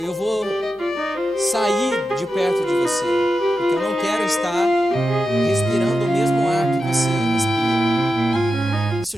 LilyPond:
<<
  \new Staff \with { instrumentName = "Violin" } { \time 3/4 \key c \phrygian \tempo 4 = 80 c''8 d''16 ees''16 d''8 c''4. | b'2 c''16 aes'16 bes'16 c''16 | f''8 ees''4. f''4 | g''2 aes''4 | }
  \new Staff \with { instrumentName = "Viola" } { \time 3/4 \key c \phrygian r8 g'8 f'16 ees'16 f'16 g'16 aes'8 bes'16 aes'16 | g'8 f'16 ees'16 f'8 g'16 f'16 ees'4 | f'8 g'16 aes'16 g'8 f'4. | e'2 f'16 des'16 ees'16 f'16 | }
  \new Staff \with { instrumentName = "Cello" } { \clef bass \time 3/4 \key c \phrygian r2. | r2. | r8 c8 bes,16 aes,16 bes,16 c16 des8 ees16 des16 | c8 bes,16 aes,16 bes,8 c16 bes,16 aes,4 | }
>>